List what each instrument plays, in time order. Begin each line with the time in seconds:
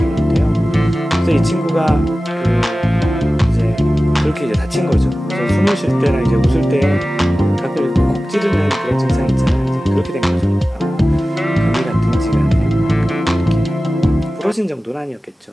Already playing: synth keys D3 F3, analog synth pad F3 E5 C6
0.00 synth keys C4 E4
0.17 fretless electric bass D2, closed hi-hat
0.36 fretless electric bass A1, kick, closed hi-hat
0.55 closed hi-hat
0.74 fretless electric bass A1, tenor saxophone D3, closed hi-hat
0.93 tenor saxophone D3, closed hi-hat
1.12 fretless electric bass F2, clap, closed hi-hat
1.30 fretless electric bass A1, synth keys D3 F3 C4 E4, closed hi-hat
1.50 closed hi-hat
1.69 synth keys D3 F3 C4 E4, closed hi-hat
1.87 fretless electric bass D2, synth keys D3 F3 C4 E4, kick, closed hi-hat
2.07 closed hi-hat
2.26 tenor saxophone F3, closed hi-hat
2.45 fretless electric bass A1, closed hi-hat
2.64 clap, closed hi-hat
2.83 fretless electric bass A1, closed hi-hat
3.01 synth keys D3 F3 C4 E4, kick, closed hi-hat
3.21 fretless electric bass D2, closed hi-hat
3.40 fretless electric bass A1, kick, clap, closed hi-hat
3.60 closed hi-hat
3.78 fretless electric bass D2, closed hi-hat
3.97 closed hi-hat
4.16 clap, closed hi-hat
4.35 closed hi-hat
4.54 kick, closed hi-hat
4.73 synth keys D3 F3 C4 F4, closed hi-hat
4.91 fretless electric bass C2, synth keys D3 A#3 C4 F4, analog synth pad D5 A#5, kick, closed hi-hat
5.12 closed hi-hat
5.30 tenor saxophone G3, closed hi-hat
5.49 fretless electric bass G2, closed hi-hat
5.68 clap, closed hi-hat
5.87 fretless electric bass C3
6.04 synth keys D3 A#3 C4 F4, kick, closed hi-hat
6.25 fretless electric bass C2, closed hi-hat
6.44 fretless electric bass C3, kick, closed hi-hat
6.63 closed hi-hat
6.82 fretless electric bass G2, tenor saxophone G3, closed hi-hat
7.01 muted fretless electric bass stroke, closed hi-hat
7.20 fretless electric bass F2, clap, closed hi-hat
7.38 fretless electric bass G2, synth keys D3 A#3 C4 F4, closed hi-hat
7.58 closed hi-hat
7.77 synth keys D3 A#3 C4 F4, closed hi-hat
7.95 fretless electric bass C2, synth keys D3 A#3 C4 F4, analog synth pad C5, kick, closed hi-hat
8.15 closed hi-hat
8.34 tenor saxophone A3, closed hi-hat
8.53 fretless electric bass G2, closed hi-hat
8.72 clap, closed hi-hat
8.91 fretless electric bass C3
9.09 synth keys D3 A#3 C4 F4, kick, closed hi-hat
9.28 fretless electric bass C2, closed hi-hat
9.47 fretless electric bass C3, kick, clap, closed hi-hat
9.67 closed hi-hat
9.85 fretless electric bass G2, closed hi-hat
10.05 muted fretless electric bass stroke, closed hi-hat
10.23 fretless electric bass F2, clap, closed hi-hat
10.42 fretless electric bass G2, closed hi-hat
10.61 analog synth pad F3 E5 C6, kick, closed hi-hat
10.80 synth keys D3 F3 C4 F4, closed hi-hat
10.98 fretless electric bass D2, synth keys D3 F3 C4 E4, kick, closed hi-hat
11.19 closed hi-hat
11.37 tenor saxophone G3, closed hi-hat
11.56 fretless electric bass A1, closed hi-hat
11.75 clap, closed hi-hat
11.94 fretless electric bass A1
12.12 synth keys D3 F3 C4 E4, kick, closed hi-hat
12.32 fretless electric bass D2, closed hi-hat
12.51 fretless electric bass A1, kick, closed hi-hat
12.71 closed hi-hat
12.89 fretless electric bass A1, tenor saxophone D3, closed hi-hat
13.09 tenor saxophone D3, closed hi-hat
13.27 fretless electric bass F2, clap, closed hi-hat
13.45 fretless electric bass A1, synth keys D3 F3 C4 E4, closed hi-hat
13.65 closed hi-hat
13.84 synth keys D3 F3 C4 E4, closed hi-hat
14.02 fretless electric bass D2, synth keys D3 F3 C4 E4, kick, closed hi-hat
14.22 closed hi-hat
14.41 tenor saxophone F3, closed hi-hat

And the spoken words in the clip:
그러는데요. 그래서 이 친구가 그 이제 그렇게 이제 다친 거죠. 그래서 숨을 쉴 때나 이제 웃을 때 가끔 콕 찌르는 그런 증상이 있잖아요. 이제 그렇게 된 거죠. 아마 금이 같든지 간에 뭐 약간 이렇게 부러진 정도는 아니었겠죠.